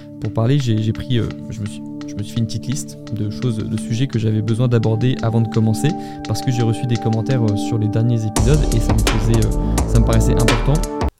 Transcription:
Already playing: ambient pad A3 D4 D5 A5
0.25 closed hi-hat
0.60 closed hi-hat
0.78 closed hi-hat
0.95 closed hi-hat
1.31 closed hi-hat
1.66 closed hi-hat
2.01 closed hi-hat
2.19 closed hi-hat
2.36 closed hi-hat
2.72 ambient pad G5, closed hi-hat
3.07 closed hi-hat
3.42 closed hi-hat
3.60 closed hi-hat
3.78 closed hi-hat
4.13 closed hi-hat
4.48 closed hi-hat
4.83 closed hi-hat
5.01 closed hi-hat
5.19 closed hi-hat
5.54 closed hi-hat
5.89 closed hi-hat
6.25 closed hi-hat
6.42 closed hi-hat
6.60 closed hi-hat
6.95 closed hi-hat
7.13 closed hi-hat
7.31 closed hi-hat
7.48 closed hi-hat
8.36 detuned saw bass D1, ambient pad A3 D4 A4, kick, closed hi-hat, crash, sub drop
8.54 closed hi-hat
8.72 closed hi-hat
8.89 kick, mid tom
8.99 closed hi-hat, shaker
9.07 snare, closed hi-hat
9.25 mid tom
9.34 kick, closed hi-hat
9.42 closed hi-hat
9.52 shaker
9.60 detuned saw bass A1
9.78 kick, closed hi-hat
9.95 closed hi-hat
10.13 closed hi-hat
10.30 detuned saw bass D#1, mid tom
10.40 closed hi-hat, shaker
10.48 snare, closed hi-hat
10.75 closed hi-hat
10.83 closed hi-hat
11.01 kick

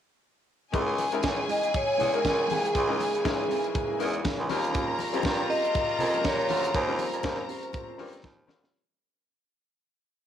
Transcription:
0.72 baritone saxophone C#2, french horn section C#3 E3 A#3, grand piano G#3 C#4 D#4 E4 A#4, clean electric guitar G#3 C#4 E4 A#4, string section G#4 G#5, kick, closed hi-hat, muted conga
0.89 muted clean electric guitar stroke
0.98 muted clean electric guitar stroke, open hi-hat, muted conga
1.12 baritone saxophone D#2, grand piano G#3 C#4 D#4 E4 A#4, clean electric guitar G#3 C#4 E4 C5, closed hi-hat
1.23 baritone saxophone C#2, kick, snare, closed hi-hat, high conga
1.39 muted clean electric guitar stroke
1.48 clean electric guitar G#3 C#4 E4 A#4, vibraphone D#5, open hi-hat
1.62 clean electric guitar G#3 C#4 E4 A#4, closed hi-hat
1.74 vibraphone C#5, kick, closed hi-hat, muted conga
1.88 muted clean electric guitar stroke
1.98 baritone saxophone E2, clean electric guitar G#3 C#4 E4 A#4, open hi-hat, muted conga, low conga
2.13 grand piano G#3 C#4 D#4 E4 A#4, clean electric guitar G#3 C#4 E4 A#4, vibraphone A#4, closed hi-hat
2.25 baritone saxophone C#2, kick, snare, closed hi-hat, high conga
2.37 muted clean electric guitar stroke
2.48 baritone saxophone C2, clean electric guitar G#3 C#4 E4 A#4, vibraphone G#4, open hi-hat, high conga
2.62 muted clean electric guitar stroke, closed hi-hat
2.75 baritone saxophone C#2, kick, closed hi-hat, muted conga
2.88 grand piano G#3 C#4 D#4 E4 A#4, clean electric guitar G#3 C#4 E4 A#4
2.99 clean electric guitar G#3 C#4 E4 A#4, open hi-hat, muted conga
3.13 baritone saxophone D#2, muted clean electric guitar stroke, closed hi-hat
3.23 baritone saxophone C#2, grand piano G#3 C#4 D#4 E4 A#4, muted clean electric guitar stroke, kick, snare, closed hi-hat, high conga
3.38 muted clean electric guitar stroke
3.49 clean electric guitar G#3 C#4 E4 A#4, open hi-hat
3.63 muted clean electric guitar stroke, closed hi-hat
3.74 muted clean electric guitar stroke, kick, closed hi-hat, muted conga
3.88 clean electric guitar G#3 C#4 E4 A#4
3.98 baritone saxophone E2, clean electric guitar G#3 C#4 E4 A#4, grand piano G#3 C#4 D#4 E4 A#4, open hi-hat, muted conga
4.14 muted clean electric guitar stroke, closed hi-hat
4.25 kick, snare, closed hi-hat, high conga
4.38 baritone saxophone C#2, muted clean electric guitar stroke
4.49 baritone saxophone D#2, french horn section C#3 G3 A#3 F4, grand piano G3 C4 C#4 F4 A#4, string section A#4 A#5, open hi-hat, high conga
4.63 muted clean electric guitar stroke, closed hi-hat
4.73 clean electric guitar C#4 F4 G4 C5, kick, closed hi-hat, muted conga
4.89 muted clean electric guitar stroke
4.99 muted clean electric guitar stroke, open hi-hat, muted conga
5.13 baritone saxophone F2, grand piano G3 C4 C#4 F4 G4, clean electric guitar C#4 F4 G4 C#5, closed hi-hat
5.23 baritone saxophone G2, kick, snare, closed hi-hat, high conga
5.40 muted clean electric guitar stroke
5.49 clean electric guitar C#4 F4 G4 C5, vibraphone D#5, open hi-hat
5.64 clean electric guitar C#4 F4 C5, closed hi-hat
5.75 kick, closed hi-hat, muted conga
5.89 muted clean electric guitar stroke
5.99 baritone saxophone F2, clean electric guitar C#4 F4 G4 C5, open hi-hat, low conga
6.13 grand piano F3 A#3 C#4 F4 A#4, clean electric guitar C#4 F4 G4 C5, closed hi-hat
6.19 grand piano G3
6.24 baritone saxophone A#2, vibraphone C#5, kick, snare, closed hi-hat, high conga
6.49 baritone saxophone D2, clean electric guitar C#4 F4 G4 C5, open hi-hat, high conga
6.64 muted clean electric guitar stroke, closed hi-hat
6.74 baritone saxophone D#2, vibraphone C5, muted clean electric guitar stroke, kick, closed hi-hat, muted conga
6.87 grand piano G3 C4 C#4 F4 A#4, clean electric guitar C#4 F4 G4 C5
6.98 clean electric guitar C#4 F4 G4 C5, open hi-hat, muted conga
7.13 baritone saxophone F2, muted clean electric guitar stroke, closed hi-hat
7.23 baritone saxophone D#2, grand piano G3 C4 C#4 F4 A#4, kick, snare, closed hi-hat, high conga
7.40 muted clean electric guitar stroke
7.49 clean electric guitar C#4 F4 G4 C5, open hi-hat
7.63 muted clean electric guitar stroke, closed hi-hat
7.73 muted clean electric guitar stroke, kick, closed hi-hat, muted conga
7.89 clean electric guitar C#4 F4 G4 C5
7.98 baritone saxophone G2, grand piano G3 C4 C#4 F4 A#4, clean electric guitar C#4 F4 G4 C5, open hi-hat, muted conga
8.13 muted clean electric guitar stroke, closed hi-hat
8.23 baritone saxophone D#2, clean electric guitar C#4 F4 G4 C5, kick, snare, high conga
8.39 muted clean electric guitar stroke
8.48 baritone saxophone D2, grand piano G3 C4 C#4 F4 A#4, snare, high conga
8.64 clean electric guitar C#4 F4 G4 C5, snare

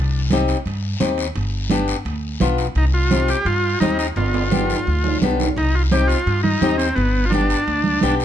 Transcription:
Already playing: upright bass C2
0.30 nylon-string guitar C4 D#4 G4, high conga, high timbale, short guiro
0.48 high timbale, short guiro
0.66 upright bass G2, high timbale, long guiro
1.00 upright bass D#2, nylon-string guitar C4 D#4 G4, high conga, high timbale, short guiro
1.18 high timbale, short guiro
1.35 upright bass G1, high timbale, long guiro
1.70 nylon-string guitar B3 D4 G4, high conga, high timbale, short guiro
1.88 high timbale, short guiro
2.05 upright bass D2, high timbale, long guiro
2.40 upright bass B1, nylon-string guitar B3 D4 F4, high conga, high timbale, short guiro
2.58 high timbale, short guiro
2.75 upright bass C2, transistor combo organ D#4, high timbale, long guiro
2.94 transistor combo organ F4
3.11 nylon-string guitar C4 D#4 G4, high conga, high timbale, short guiro
3.28 transistor combo organ G4, high timbale, short guiro
3.45 upright bass G2, transistor combo organ F4, high timbale, long guiro
3.80 upright bass D#2, nylon-string guitar C4 D#4 G4, transistor combo organ D#4, high conga, high timbale, short guiro
3.99 transistor combo organ D#4, high timbale, short guiro
4.16 upright bass G1, transistor combo organ F4, high timbale, long guiro
4.34 high timbale
4.51 nylon-string guitar B3 D4 G4, high conga, low timbale, short guiro
4.70 low timbale, short guiro
4.87 upright bass D2, long guiro
5.04 low timbale
5.21 upright bass B1, nylon-string guitar B3 D4 G4, high conga, low timbale, short guiro
5.40 low timbale, short guiro
5.56 upright bass C2, transistor combo organ D#4, high timbale, long guiro
5.75 transistor combo organ F4
5.91 nylon-string guitar C4 D#4 G4, transistor combo organ G4, high conga, high timbale, short guiro
6.08 transistor combo organ F4, high timbale, short guiro
6.26 upright bass G2, high timbale, long guiro
6.43 transistor combo organ D#4, high conga
6.61 upright bass D#2, nylon-string guitar C4 D#4 G4, high conga, high timbale, short guiro
6.78 transistor combo organ C4, high timbale, short guiro
6.95 upright bass G1, transistor combo organ B3, high timbale, long guiro
7.25 transistor combo organ F4
7.30 nylon-string guitar B3 D4, transistor combo organ D4, high conga, high timbale, short guiro
7.34 nylon-string guitar G4
7.50 high timbale, short guiro
7.67 upright bass D2, high timbale, long guiro
7.84 high conga
8.01 upright bass B1, nylon-string guitar B3 D4 G4, high conga, high timbale, short guiro
8.20 high timbale, short guiro

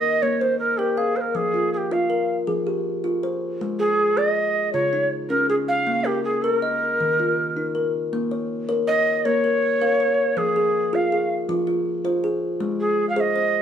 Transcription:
Already playing: native american-style wooden flute D#5, kalimba D#5
0.22 kalimba A#3, native american-style wooden flute C#5
0.41 native american-style wooden flute C5, kalimba C5
0.59 native american-style wooden flute A#4
0.78 native american-style wooden flute G4, kalimba A#4
0.97 native american-style wooden flute G#4, kalimba F5
1.16 native american-style wooden flute C5
1.21 native american-style wooden flute A#4
1.35 kalimba F3, native american-style wooden flute G#4
1.54 kalimba F4
1.73 native american-style wooden flute G#4
1.77 native american-style wooden flute G4
1.91 kalimba F4, native american-style wooden flute F5
2.10 kalimba A#4
2.47 kalimba F3 G#4
2.67 kalimba G4
3.04 kalimba F4
3.23 kalimba C5
3.61 kalimba G#3
3.79 native american-style wooden flute G#4, kalimba G#4
4.17 kalimba G#4, native american-style wooden flute D5
4.28 native american-style wooden flute D#5
4.73 kalimba C#3 F4, native american-style wooden flute C#5
4.93 kalimba D#4
5.29 kalimba C#4, native american-style wooden flute A#4
5.49 native american-style wooden flute G#4, kalimba G#4
5.68 native american-style wooden flute F5
5.87 kalimba A#3
6.05 native american-style wooden flute G4, kalimba A#4
6.24 native american-style wooden flute G#4
6.42 native american-style wooden flute A4, kalimba A#4
6.54 native american-style wooden flute A#4
6.62 kalimba D#5
7.01 kalimba D#3
7.20 kalimba F4
7.57 kalimba D#4
7.75 kalimba A#4
8.13 kalimba A#3
8.31 kalimba C#5
8.69 kalimba A#4 C#5
8.87 kalimba C#5, native american-style wooden flute D#5
9.25 kalimba A#3 A#4, native american-style wooden flute C#5
9.44 kalimba A#4
9.82 kalimba A#4 F5
10.00 kalimba C#5
10.37 kalimba F3, native american-style wooden flute G#4
10.56 kalimba G#4
10.93 kalimba F4 G#4, native american-style wooden flute F5
11.12 kalimba G#4
11.49 kalimba F3 F4
11.67 kalimba F4
12.05 kalimba F4 C5
12.24 kalimba G#4
12.60 kalimba G#3
12.80 native american-style wooden flute G#4
13.09 native american-style wooden flute F5
13.16 kalimba G#4 C5, native american-style wooden flute D#5 F5
13.36 kalimba C5

